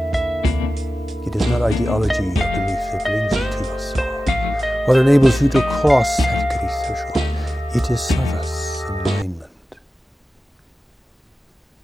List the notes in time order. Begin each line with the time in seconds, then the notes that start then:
Already playing: E2 D3 A#3 E4 E5
0.13 E5, kick, closed hi-hat
0.43 D2 C3 E3 A#3 D4, kick, closed hi-hat
0.76 closed hi-hat
1.08 closed hi-hat
1.38 C2 E3 A#3 D4, snare, closed hi-hat
1.70 C3 E3 A#3 D4, closed hi-hat
2.03 kick, closed hi-hat
2.10 D#5
2.36 F1 F3 A3 D#4 G4 D#5, kick, closed hi-hat
2.41 F5
2.68 closed hi-hat
3.00 closed hi-hat
3.05 D#5
3.31 G1 A3 D#4 G4, snare, closed hi-hat
3.36 C5
3.64 closed hi-hat
3.95 C5, kick, closed hi-hat
4.26 A1 F3 A3 D#4 G4 F5, kick, closed hi-hat
4.59 D#5, closed hi-hat
4.91 C5, closed hi-hat
5.22 A#1 A3 D#4 G4, snare, closed hi-hat
5.26 C5
5.54 F3 A3 D#4 G4 D#5, closed hi-hat
5.87 F5, kick, closed hi-hat
6.17 C2 F3 A3 D#4 G4 A4 D#5, kick, closed hi-hat
6.24 F5
6.51 closed hi-hat
6.84 closed hi-hat
7.14 D2 A3 D#4 G4, snare, closed hi-hat
7.47 closed hi-hat
7.78 kick, closed hi-hat
8.09 D#2 F3 A3 D#4 G4, kick, closed hi-hat
8.43 closed hi-hat
8.74 closed hi-hat
9.05 G2 A3 D#4 G4, snare, closed hi-hat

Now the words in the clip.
It is not ideology or belief that brings you to your source or enables you to cross that great threshold. It is service and alignment.